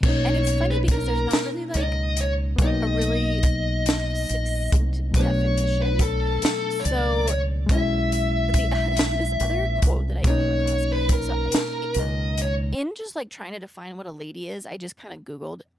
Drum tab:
CC |x-----|------|------|------|
HH |-xxxxx|xxxxxx|xxxxxx|xxxxxx|
SD |---o--|---o--|---o--|---o--|
BD |o-o---|o-o--o|o-o---|o-o--o|

CC |------|
HH |xxxxxx|
SD |---o--|
BD |o-o---|